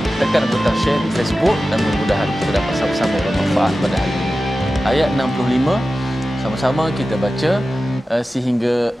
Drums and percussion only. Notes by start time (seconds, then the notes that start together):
0.05 kick, crash
0.21 crash
0.52 snare, crash
0.68 kick
0.83 kick, crash
1.15 snare, crash
1.30 kick
1.46 kick, crash
1.78 snare, crash
1.93 kick
2.09 kick, crash
2.41 snare, crash
2.56 kick
2.73 crash
3.03 snare, crash
3.19 kick
3.34 kick, snare
3.51 snare
3.67 snare
3.82 snare
3.97 kick, crash
4.61 mid tom
4.68 floor tom
4.76 kick